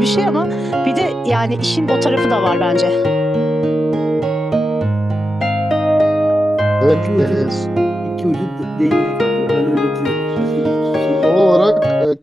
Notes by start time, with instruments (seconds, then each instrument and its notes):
Already playing: nylon-string guitar C#3 G#3, harp G#4 A#4 C5
0.15 nylon-string guitar C#4
0.44 nylon-string guitar F4
0.72 nylon-string guitar C#4 F5
1.00 nylon-string guitar G#4
1.29 nylon-string guitar A#2
1.59 nylon-string guitar F3
1.88 nylon-string guitar C#4, harp A#4
2.17 nylon-string guitar F4, harp C5
2.46 nylon-string guitar C#4, harp C#5
2.75 harp A#4
3.04 nylon-string guitar D#3, harp A#4
3.34 nylon-string guitar A#3
3.63 nylon-string guitar D#4
3.93 nylon-string guitar G#4 A#4
4.22 nylon-string guitar D#3 C#5
4.52 nylon-string guitar A#3 D#5
4.81 nylon-string guitar G#2
5.10 nylon-string guitar D#3
5.41 nylon-string guitar C4, harp F5
5.71 nylon-string guitar D#4, harp D#5
6.00 nylon-string guitar G#4, harp D#5
6.58 nylon-string guitar G#2, harp C5
6.89 nylon-string guitar F3
7.18 nylon-string guitar G#3
7.48 nylon-string guitar C4
7.76 nylon-string guitar F4
8.34 nylon-string guitar C#3
8.62 nylon-string guitar G#3
8.91 nylon-string guitar F4, harp G#4
9.20 nylon-string guitar G#3, harp A#4
9.49 nylon-string guitar C#3, harp A#4
9.77 harp G#4
10.05 nylon-string guitar D#3, harp A#4
10.36 nylon-string guitar A#3
10.65 nylon-string guitar D#4
10.94 nylon-string guitar G4, harp C#5
11.23 nylon-string guitar D#4, harp D#5
11.82 nylon-string guitar C#3, harp C#5